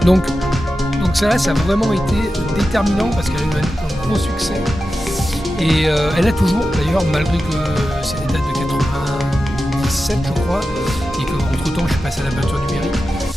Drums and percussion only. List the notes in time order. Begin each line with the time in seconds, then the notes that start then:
0.02 kick, closed hi-hat, shaker
0.16 closed hi-hat, shaker
0.28 open hi-hat, shaker
0.41 snare, closed hi-hat, shaker
0.53 kick, snare, closed hi-hat, shaker
0.67 closed hi-hat, shaker
0.79 open hi-hat, shaker
0.93 finger snap, closed hi-hat, shaker
1.05 kick, closed hi-hat, shaker
1.19 finger snap, closed hi-hat, shaker
1.31 open hi-hat, shaker
1.45 finger snap, closed hi-hat, shaker
1.56 kick, snare, closed hi-hat, shaker
1.71 closed hi-hat, shaker
1.83 open hi-hat, shaker
1.97 closed hi-hat, shaker
2.08 kick, closed hi-hat, ride, cabasa, shaker
2.23 shaker
2.35 open hi-hat, high conga, cabasa, shaker
2.48 closed hi-hat, cabasa, shaker
2.60 kick, snare, closed hi-hat, ride, cabasa, shaker
2.74 closed hi-hat, muted conga, cabasa, shaker
2.86 open hi-hat, cabasa, shaker
3.00 finger snap, closed hi-hat, muted conga, high conga, cabasa, shaker
3.12 kick, closed hi-hat, ride, cabasa, shaker
3.26 finger snap, closed hi-hat, low conga, cabasa, shaker
3.38 open hi-hat, cabasa, shaker
3.52 finger snap, closed hi-hat, cabasa, shaker
3.63 kick, snare, closed hi-hat, ride, high conga, cabasa, shaker
3.78 closed hi-hat, shaker
3.89 open hi-hat, cabasa, shaker
4.03 closed hi-hat, low conga, cabasa, shaker
4.15 kick, closed hi-hat, ride, cabasa, shaker
4.29 shaker
4.41 open hi-hat, high conga, cabasa, shaker
4.55 closed hi-hat, cabasa, shaker
4.66 kick, snare, closed hi-hat, ride, cabasa, shaker
4.81 closed hi-hat, muted conga, cabasa, shaker
4.93 open hi-hat, cabasa, shaker
5.07 finger snap, closed hi-hat, muted conga, high conga, cabasa, shaker
5.19 kick, closed hi-hat, ride, cabasa, shaker
5.33 finger snap, closed hi-hat, low conga, cabasa, shaker
5.45 open hi-hat, cabasa, shaker
5.58 finger snap, closed hi-hat, cabasa, shaker
5.70 kick, snare, closed hi-hat, ride, high conga, cabasa, shaker
5.85 closed hi-hat, shaker
5.97 open hi-hat, cabasa, shaker
6.09 closed hi-hat, low conga, cabasa, shaker
6.22 kick, closed hi-hat, ride, cabasa, shaker
6.36 shaker
6.48 open hi-hat, high conga, cabasa, shaker
6.62 closed hi-hat, cabasa, shaker
6.73 kick, snare, closed hi-hat, ride, cabasa, shaker
6.88 closed hi-hat, muted conga, cabasa, shaker
7.00 open hi-hat, cabasa, shaker
7.13 finger snap, closed hi-hat, muted conga, high conga, cabasa, shaker
7.25 kick, closed hi-hat, ride, cabasa, shaker
7.39 finger snap, closed hi-hat, low conga, cabasa, shaker
7.52 open hi-hat, cabasa, shaker
7.66 finger snap, closed hi-hat, cabasa, shaker
7.77 kick, snare, closed hi-hat, ride, high conga, cabasa, shaker
7.91 closed hi-hat, shaker
8.03 open hi-hat, cabasa, shaker
8.17 closed hi-hat, low conga, cabasa, shaker
8.29 kick, closed hi-hat, ride, cabasa, shaker
8.43 shaker
8.55 open hi-hat, high conga, cabasa, shaker
8.68 closed hi-hat, cabasa, shaker
8.80 kick, snare, closed hi-hat, ride, cabasa, shaker
8.95 closed hi-hat, muted conga, cabasa, shaker
9.07 open hi-hat, cabasa, shaker
9.20 finger snap, closed hi-hat, muted conga, high conga, cabasa, shaker
9.32 kick, closed hi-hat, ride, cabasa, shaker
9.47 finger snap, closed hi-hat, low conga, cabasa, shaker
9.58 open hi-hat, cabasa, shaker
9.72 finger snap, closed hi-hat, cabasa, shaker
9.84 kick, snare, closed hi-hat, ride, high conga, cabasa, shaker
9.98 closed hi-hat, cabasa, shaker
10.10 open hi-hat, cabasa, shaker
10.24 closed hi-hat, low conga, cabasa, shaker
10.35 kick, closed hi-hat, ride, cabasa, shaker
10.50 shaker
10.61 open hi-hat, high conga, cabasa, shaker
10.75 closed hi-hat, cabasa, shaker
10.87 kick, snare, closed hi-hat, ride, cabasa, shaker
11.01 closed hi-hat, muted conga, cabasa, shaker
11.13 open hi-hat, cabasa, shaker
11.27 finger snap, closed hi-hat, muted conga, high conga, cabasa, shaker
11.39 kick, closed hi-hat, ride, cabasa, shaker
11.53 finger snap, closed hi-hat, low conga, cabasa, shaker
11.65 open hi-hat, cabasa, shaker
11.79 finger snap, closed hi-hat, cabasa, shaker
11.91 kick, snare, closed hi-hat, ride, high conga, cabasa, shaker
12.05 closed hi-hat, shaker
12.17 open hi-hat, cabasa, shaker
12.31 closed hi-hat, low conga, cabasa, shaker
12.43 kick, closed hi-hat, ride, cabasa, shaker
12.57 shaker
12.68 open hi-hat, high conga, cabasa, shaker
12.83 closed hi-hat, cabasa, shaker
12.94 kick, snare, closed hi-hat, ride, cabasa, shaker
13.08 closed hi-hat, muted conga, cabasa, shaker
13.20 open hi-hat, cabasa, shaker